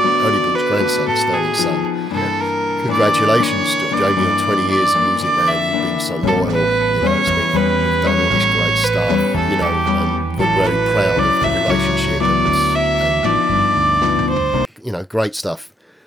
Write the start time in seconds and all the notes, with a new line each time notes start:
Already playing: D5
0.03 D3 A3 B3 F#4
0.55 B4
0.80 A3 B3 F#4
1.06 A2 A4
1.34 G#4
1.57 F3 B3 D#4
2.10 G2 E3 A#3 D4
2.14 A4
2.40 A#4
2.88 E3 A#3 D4 D5
3.13 D3
3.39 E3 A#3 D4 C#5
3.91 E3 A#3 D4 D5
4.16 G2 E3 A#3 D4
4.70 D5
4.95 E3 A#3 D4
5.20 D3 D5
5.48 E5
5.72 E3 A#3 D4
6.23 A1 A2 G3 B3 C#4, kick, closed hi-hat
6.28 A4
6.49 cross-stick, closed hi-hat
6.53 B4
6.75 closed hi-hat
7.01 E2 G3 B3 C#4, closed hi-hat
7.06 C#5
7.27 E2 E3, kick, cross-stick, closed hi-hat
7.53 E2 G3 B3 C#4 B4, closed hi-hat
7.79 closed hi-hat
8.05 G3 B3 C#4 C#5, closed hi-hat
8.30 A1 A2 G3 B3 C#4, kick, cross-stick, closed hi-hat
8.56 closed hi-hat
8.83 B4, closed hi-hat
9.09 E2 G3 B3 C#4, cross-stick, closed hi-hat
9.34 E2 E3 A4, kick, closed hi-hat
9.60 E2 G4, closed hi-hat
9.86 G3 B3 C#4, cross-stick, closed hi-hat
10.12 closed hi-hat
10.38 A1 A2 F#3 C#4 E4 A4, kick, closed hi-hat
10.64 B4, cross-stick, closed hi-hat
10.89 closed hi-hat
11.15 C#2 F#3 C#4 E4 D5, closed hi-hat
11.41 C#2 A2 E5, kick, cross-stick, closed hi-hat
11.67 C#2 F#3 C#4 E4 C#5
11.93 closed hi-hat
12.20 F#3 B3 E4 D5, closed hi-hat
12.45 D2 D3, kick, cross-stick, closed hi-hat
12.71 E5, closed hi-hat
12.97 closed hi-hat
13.23 A1 F3 B3 D#4 D5, cross-stick
13.49 G1 G2, kick, closed hi-hat
13.76 D2, closed hi-hat
14.01 F3 B3 D#4, snare
14.19 mid tom
14.29 C5
14.36 floor tom
14.53 C2 C3 D#3 A#3 D4, kick, closed hi-hat